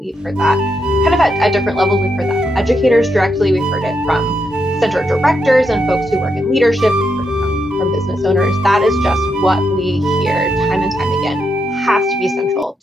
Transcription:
0.14 double bass G1, vibraphone D4
0.36 vibraphone G4, flute B5
0.59 vibraphone B3, flute A5
0.81 double bass D2, vibraphone G4, flute B5
1.06 vibraphone D4
1.28 double bass G1, vibraphone G4, flute G5
1.52 vibraphone B3
1.74 double bass G1, vibraphone G4, flute G5
1.97 vibraphone B3
2.20 vibraphone G4, flute F#5
2.43 double bass D2, vibraphone B3, flute E5
2.66 vibraphone G4
2.88 double bass G1, vibraphone D4, flute D5
3.13 vibraphone G4
3.35 double bass F#1, vibraphone D4
3.58 vibraphone A4, flute B5
3.81 vibraphone D4, flute A5
4.04 double bass A1, vibraphone A4, flute B5
4.28 vibraphone D4
4.50 double bass F#1, vibraphone A4, flute A5
4.73 vibraphone D4
4.96 double bass F#1, vibraphone A4, flute F#5
5.19 vibraphone D4
5.42 vibraphone A4, flute A5
5.65 double bass A1, vibraphone D4, flute F#5
5.88 vibraphone A4
6.10 double bass F#1, vibraphone D4, flute F#5
6.34 vibraphone G4
6.56 double bass G1, vibraphone D4
6.79 vibraphone G4, flute D6
7.01 vibraphone B3, flute C6
7.24 double bass D2, vibraphone G4, flute D6
7.48 vibraphone D4
7.71 double bass G1, vibraphone G4, flute B5
7.94 vibraphone B3
8.17 double bass G1, vibraphone G4
8.39 vibraphone B3, flute D6
8.63 vibraphone G4, flute C6
8.86 double bass D2, vibraphone B3, flute D6
9.10 vibraphone G4
9.33 double bass G1, vibraphone D4, flute B5
9.56 vibraphone G4
9.79 double bass F#1, vibraphone D4
10.03 vibraphone A4, flute B5
10.25 vibraphone D4, flute A5
10.47 double bass A1, vibraphone A4
10.72 vibraphone D4
10.94 double bass F#1, vibraphone A4, flute B5
11.17 vibraphone D4
11.34 flute A5
11.40 vibraphone G4, flute G5
11.63 vibraphone B3
11.86 vibraphone G4
12.08 vibraphone B3
12.32 vibraphone G4
12.55 vibraphone D4

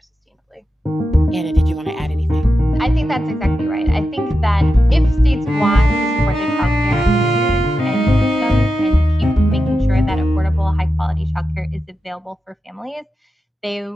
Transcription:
0.85 nylon-string guitar D#3
1.00 nylon-string guitar A#3
1.13 upright bass D#2, nylon-string guitar D#3
1.28 nylon-string guitar D#4
1.56 upright bass D#2, nylon-string guitar D#3
1.86 nylon-string guitar G4
2.00 upright bass D#2
2.30 nylon-string guitar D#3
2.43 upright bass A#1, nylon-string guitar A#3
2.59 nylon-string guitar D#3
2.73 nylon-string guitar D#4
2.86 upright bass A#1
3.01 nylon-string guitar D#3
3.16 nylon-string guitar D#3
3.30 nylon-string guitar A#3
3.44 upright bass D#2, nylon-string guitar D#3
3.59 nylon-string guitar D#4
3.87 upright bass D#2, nylon-string guitar D#3
4.18 nylon-string guitar G4
4.31 upright bass D#2
4.61 nylon-string guitar D#3
4.74 upright bass A#1, nylon-string guitar A#3
4.90 nylon-string guitar D#3
5.04 nylon-string guitar D#4
5.17 upright bass A#1
5.33 nylon-string guitar D#3
5.47 nylon-string guitar D3, cello D4
5.62 nylon-string guitar G#3
5.75 upright bass A#1, nylon-string guitar D3
5.90 nylon-string guitar A#3
6.18 upright bass A#1, nylon-string guitar D3
6.34 cello D#4
6.48 nylon-string guitar D4
6.62 upright bass A#1, cello D4
6.91 nylon-string guitar D3, cello F4
7.06 upright bass A#2, nylon-string guitar G#3
7.20 nylon-string guitar D3
7.35 nylon-string guitar A#3
7.49 upright bass F1
7.64 nylon-string guitar D3
7.78 nylon-string guitar C3, cello D#4
7.93 nylon-string guitar G#3
8.07 upright bass G#1, nylon-string guitar C3
8.21 nylon-string guitar C4
8.50 upright bass G#1, nylon-string guitar C3
8.79 nylon-string guitar D#4
8.93 upright bass D#2
9.22 nylon-string guitar C3
9.36 upright bass D#2, nylon-string guitar G#3
9.51 nylon-string guitar C3
9.66 nylon-string guitar C4
9.79 upright bass G#1
9.95 nylon-string guitar C3
10.08 upright bass D#2, nylon-string guitar D#3

